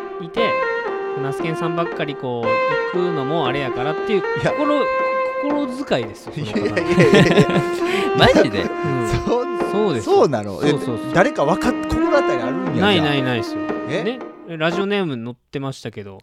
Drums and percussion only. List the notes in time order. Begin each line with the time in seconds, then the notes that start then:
0.37 frame drum
0.63 frame drum
0.88 frame drum
1.14 frame drum
1.40 frame drum
1.79 frame drum
1.92 frame drum
2.43 frame drum
2.69 frame drum
2.94 frame drum
3.20 frame drum
3.46 frame drum
3.84 frame drum
3.98 frame drum
4.48 frame drum
4.74 frame drum
4.99 frame drum
5.24 frame drum
5.50 frame drum
5.89 frame drum
6.03 frame drum
6.27 frame drum
6.53 frame drum
6.92 frame drum
7.05 frame drum
7.31 frame drum
7.55 frame drum
8.06 frame drum
8.20 frame drum
8.58 frame drum
8.97 frame drum
9.10 frame drum
9.35 frame drum
9.60 frame drum
10.11 frame drum
10.25 frame drum
10.63 frame drum
11.01 frame drum
11.13 frame drum
11.39 frame drum
11.64 frame drum
12.16 frame drum
12.28 frame drum
12.67 frame drum
13.05 frame drum
13.18 frame drum
13.43 frame drum
13.69 frame drum
14.21 frame drum
14.34 frame drum
14.72 frame drum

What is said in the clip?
いてナスケンさんばっかりこう行くのもあれやからっていういや。心こ心遣いですよそのいや方の。いやいやいやマジで？うん。そそうですよ。そうなの。そうそうそう。え誰か分かっ心当たりあるんやないないい、ないですよ。え？ね？ラジオネーム載ってましたけど。